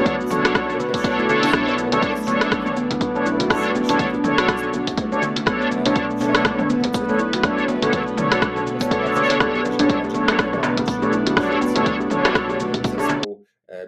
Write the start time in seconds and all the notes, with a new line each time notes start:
Already playing: B2 A3 D4 F#4 A4 C#5
0.05 kick, closed hi-hat, mid tom, muted conga, cabasa
0.20 cabasa
0.30 B1 D4 A4 C#5, mid tom, muted conga, high conga, cabasa
0.45 F#4, cross-stick, closed hi-hat, cabasa
0.55 kick, cross-stick, closed hi-hat, cabasa
0.70 muted conga, cabasa
0.80 B4, high conga, cabasa
0.94 D4 A4 C#5, kick, closed hi-hat, muted conga, cabasa
1.04 B3, kick, closed hi-hat, cabasa
1.18 D2 E4, muted conga, cabasa
1.29 D4 A4 C#5, high conga, cabasa
1.43 E4, closed hi-hat, muted conga, high conga, cabasa
1.53 B1 B3 D4 A4 C#5, kick, cross-stick, closed hi-hat, low conga, cabasa
1.68 B3, cabasa
1.78 B1, muted conga, cabasa
1.92 B1 D4 A4 C#5, closed hi-hat, high conga, low conga, cabasa
2.02 kick, closed hi-hat, muted conga, cabasa
2.17 A3, cabasa
2.27 B1 B3 D4 A4 C#5, muted conga, high conga, cabasa
2.41 cross-stick, closed hi-hat, cabasa
2.52 kick, cross-stick, closed hi-hat, cabasa
2.66 mid tom, muted conga, cabasa
2.76 A1 B3, high conga, cabasa
2.91 kick, closed hi-hat, muted conga, high conga, cabasa
3.01 B4, kick, closed hi-hat, cabasa
3.15 A1 A3 D4 A4 C#5, muted conga, cabasa
3.25 B1 E4, cabasa
3.40 F#4, closed hi-hat, muted conga, high conga, cabasa
3.50 D4 A4 C#5, kick, cross-stick, closed hi-hat, low conga, cabasa
3.65 cabasa
3.75 B1 B3, muted conga, cabasa
3.89 B1 D4 A4 C#5, closed hi-hat, high conga, low conga, cabasa
3.99 kick, closed hi-hat, mid tom, muted conga, cabasa
4.14 cabasa
4.24 B1 D4 A4 C#5, mid tom, muted conga, high conga, cabasa
4.38 F#4, cross-stick, closed hi-hat, cabasa
4.48 kick, cross-stick, closed hi-hat, cabasa
4.63 muted conga, cabasa
4.73 B1, high conga, cabasa
4.87 E2, kick, closed hi-hat, muted conga, cabasa
4.97 A3, kick, closed hi-hat, cabasa
5.12 D4 A4 C#5, muted conga, cabasa
5.22 high conga, cabasa
5.36 closed hi-hat, muted conga, high conga, cabasa
5.46 B1 B3 D4 A4 C#5, kick, cross-stick, closed hi-hat, low conga, cabasa
5.61 B3, cabasa
5.71 B1, muted conga, cabasa
5.86 B1 D4 A4 C#5, closed hi-hat, high conga, low conga, cabasa
5.96 kick, closed hi-hat, muted conga, cabasa
6.10 A3, cabasa
6.20 B1 B3 D4 A4 C#5, muted conga, high conga, cabasa
6.35 cross-stick, closed hi-hat, cabasa
6.45 kick, cross-stick, closed hi-hat, cabasa
6.59 mid tom, muted conga, cabasa
6.70 A1 B3, high conga, cabasa
6.84 kick, closed hi-hat, muted conga, high conga, cabasa
6.94 B4, kick, closed hi-hat, cabasa
7.08 A1 A3 D4 A4 C#5, muted conga, cabasa
7.19 B1 E4, cabasa
7.33 F#4, closed hi-hat, muted conga, high conga, cabasa
7.43 D4 A4 C#5, kick, cross-stick, closed hi-hat, low conga, cabasa
7.58 cabasa
7.68 B1 B3, muted conga, cabasa
7.82 B1 D4 A4 C#5, closed hi-hat, high conga, low conga, cabasa
7.93 kick, closed hi-hat, mid tom, muted conga, cabasa
8.08 cabasa
8.17 B1 D4 A4 C#5, mid tom, muted conga, high conga, cabasa
8.32 F#4, cross-stick, closed hi-hat, cabasa
8.42 kick, cross-stick, closed hi-hat, cabasa
8.56 muted conga, cabasa
8.67 high conga, cabasa
8.81 B3 D4 A4 C#5, kick, closed hi-hat, muted conga, cabasa
8.91 A4, kick, closed hi-hat, cabasa
9.05 muted conga, high conga, cabasa
9.15 F#1 D4 A4 C#5, high conga, cabasa
9.30 F#1 D4, closed hi-hat, muted conga, high conga, cabasa
9.40 B1 B3 D4 A4 C#5, kick, cross-stick, closed hi-hat, low conga, djembe bass, cabasa
9.54 B3, djembe tone, cabasa
9.65 B1, muted conga, cabasa
9.79 B1 D4 A4 C#5, closed hi-hat, djembe tone, high conga, low conga, cabasa
9.89 kick, closed hi-hat, muted conga, cabasa
10.04 A3, djembe tone, cabasa
10.14 B1 B3 D4 A4 C#5, muted conga, high conga, cabasa
10.28 cross-stick, closed hi-hat, djembe slap, djembe tone, cabasa
10.39 kick, cross-stick, closed hi-hat, cabasa
10.53 mid tom, muted conga, djembe tone, cabasa
10.63 A1 B3, djembe slap, high conga, cabasa
10.77 kick, closed hi-hat, muted conga, high conga, djembe tone, cabasa
10.88 B4, kick, closed hi-hat, cabasa
11.02 A1 A3 D4 A4 C#5, muted conga, djembe tone, cabasa
11.12 B1 E4, cabasa
11.26 F#4, closed hi-hat, muted conga, djembe tone, high conga, cabasa
11.36 D4 A4 C#5, kick, cross-stick, closed hi-hat, djembe bass, low conga, cabasa
11.51 djembe tone, cabasa
11.61 B1 B3, muted conga, cabasa
11.75 B1 A3 D4 A4 C#5, closed hi-hat, djembe tone, high conga, low conga, cabasa
11.86 kick, closed hi-hat, mid tom, cabasa
12.00 djembe tone, cabasa
12.10 B1 D4 A4 C#5, mid tom, muted conga, high conga, cabasa
12.25 F#4, cross-stick, closed hi-hat, djembe slap, djembe tone, cabasa
12.35 kick, cross-stick, closed hi-hat, cabasa
12.50 muted conga, djembe tone, cabasa
12.60 B1, high conga, cabasa
12.74 E2, kick, closed hi-hat, muted conga, djembe tone, cabasa
12.84 A3, kick, closed hi-hat, cabasa
12.98 D4 A4 C#5, muted conga, djembe tone, cabasa
13.09 djembe slap, high conga, cabasa